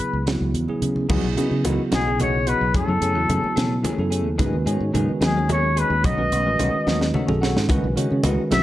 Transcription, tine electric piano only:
0.00 0.21 C#3 medium
0.00 0.21 F#3 medium
0.00 0.22 B3 medium
0.00 0.22 E4 medium
0.00 0.22 G#4 medium
0.26 0.64 C#3 medium
0.26 0.64 F#3 medium
0.26 0.64 B3 medium
0.26 0.64 E4 medium
0.26 0.64 F#4 medium
0.68 1.05 C#3 medium
0.68 1.05 F#3 medium
0.68 1.05 B3 medium
0.68 1.06 E4 medium
0.68 1.06 G#4 medium
1.09 1.34 C#3 medium
1.09 1.34 F#3 medium
1.09 1.34 B3 medium
1.09 1.35 E4 medium
1.09 1.35 G#4 loud
1.36 1.61 C#3 medium
1.36 1.62 F#3 medium
1.36 1.62 B3 medium
1.36 1.62 E4 medium
1.36 1.62 G#4 medium
1.64 2.01 C#3 medium
1.64 2.01 F#3 medium
1.64 2.02 B3 medium
1.64 2.02 E4 medium
1.64 2.02 F#4 medium
2.05 2.74 C#3 medium
2.05 2.75 F#3 medium
2.05 2.75 B3 medium
2.05 2.75 E4 medium
2.05 2.75 G#4 medium
2.87 3.12 C#3 medium
2.87 3.12 F#3 medium
2.87 3.13 B3 medium
2.87 3.13 E4 medium
2.87 3.13 A4 medium
3.15 3.89 C#3 medium
3.15 3.89 F#3 medium
3.15 3.89 B3 medium
3.15 3.89 E4 medium
3.15 3.89 F#4 medium
3.98 4.35 C#3 medium
3.98 4.35 F#3 medium
3.98 4.35 B3 medium
3.98 4.35 E4 medium
3.98 4.36 A4 medium
4.38 4.63 D#3 loud
4.38 4.64 G#3 medium
4.38 4.64 C#4 medium
4.38 4.64 F#4 medium
4.38 4.64 B4 loud
4.66 4.91 D#3 medium
4.66 4.91 G#3 medium
4.66 4.91 C#4 medium
4.66 4.92 F#4 medium
4.66 4.92 C#5 loud
4.94 5.31 D#3 medium
4.94 5.31 G#3 medium
4.94 5.31 C#4 medium
4.94 5.32 F#4 medium
4.94 5.32 B4 medium
5.35 6.04 D#3 medium
5.35 6.04 G#3 medium
5.35 6.05 C#4 medium
5.35 6.05 F#4 medium
5.35 6.05 C#5 medium
6.17 6.42 D#3 medium
6.17 6.42 G#3 medium
6.17 6.42 C#4 medium
6.17 6.43 F#4 medium
6.17 6.43 B4 medium
6.45 7.19 D#3 medium
6.45 7.19 G#3 medium
6.45 7.19 C#4 medium
6.45 7.19 F#4 medium
6.45 7.20 B4 medium
7.14 7.40 D#5 medium
7.27 7.64 D#3 medium
7.27 7.65 C#4 medium
7.27 7.65 F#4 medium
7.27 7.65 G#4 medium
7.27 7.65 A4 medium
7.41 7.67 F#5 medium
7.69 7.93 D#3 medium
7.69 7.94 G#3 medium
7.69 7.94 C#4 medium
7.69 7.94 F#4 medium
7.69 7.94 B4 loud
7.96 8.21 D#3 medium
7.96 8.21 G#3 medium
7.96 8.21 C#4 medium
7.96 8.21 F#4 medium
7.96 8.21 C#5 medium
8.23 8.61 D#3 medium
8.23 8.61 G#3 medium
8.23 8.61 C#4 medium
8.23 8.61 F#4 medium
8.23 8.61 B4 medium

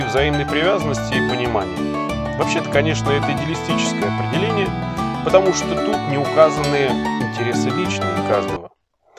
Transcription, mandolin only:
0.01 0.16 G5 loud
0.17 0.33 F#5 medium
0.33 0.48 G5 loud
0.48 0.65 E5 medium
0.64 0.80 C#5 medium
0.80 0.97 D5 medium
0.97 1.12 F#5 medium
1.12 1.29 A5 loud
1.29 1.44 G5 loud
1.44 1.61 F#5 medium
1.61 1.76 E5 medium
1.77 1.93 D5 medium
1.94 2.09 C#5 medium
2.09 2.25 D5 loud
2.25 2.40 F#4 medium
2.41 2.57 A4 medium
2.58 2.73 D5 medium
3.23 3.37 F#5 medium
3.37 3.53 E5 medium
3.54 3.69 A4 medium
3.69 3.86 C#5 medium
3.86 4.01 E5 medium
4.02 4.93 F#5 medium
5.29 5.45 F#5 medium
5.46 5.61 E5 loud
5.61 5.77 D5 medium
5.77 5.92 E5 medium
5.93 6.23 F#5 loud
6.24 6.41 E5 medium
6.42 6.57 C#5 medium
6.57 6.73 F#5 medium
6.74 6.89 G5 medium
6.90 7.05 A5 medium
7.05 7.20 A#5 loud
7.21 7.37 A5 medium
7.38 7.52 G5 medium
7.53 7.69 F#5 medium
7.70 7.85 E5 loud
7.84 8.01 D5 medium
8.01 8.16 E5 loud
8.17 8.33 D5 medium
8.34 8.48 C#5 medium
8.49 8.56 B4 medium

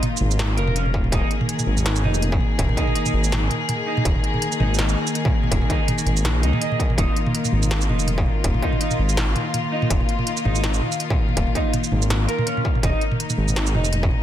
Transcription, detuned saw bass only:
0.21 0.59 G#1 medium
0.57 0.95 F1 medium
0.94 1.11 D#1 medium
1.12 1.22 D#1 loud
1.67 2.05 G#1 medium
2.03 2.39 F1 medium
2.59 2.68 D#1 loud
3.13 3.49 G#1 medium
4.05 4.14 D#1 loud
4.60 4.96 G#1 medium
5.51 5.61 D#1 loud
6.06 6.24 G#1 medium
6.24 6.44 A#1 medium
6.43 6.52 C#2 loud
6.98 7.07 D#1 loud
7.52 7.91 G#1 medium
7.89 8.25 F1 medium
8.44 8.54 D#1 loud
8.99 9.34 G#1 medium
9.90 10.00 D#1 loud
10.45 10.81 G#1 medium
11.37 11.46 D#1 loud
11.92 12.27 G#1 medium
12.83 12.92 D#1 loud
13.38 13.76 G#1 medium
13.74 14.10 F1 medium

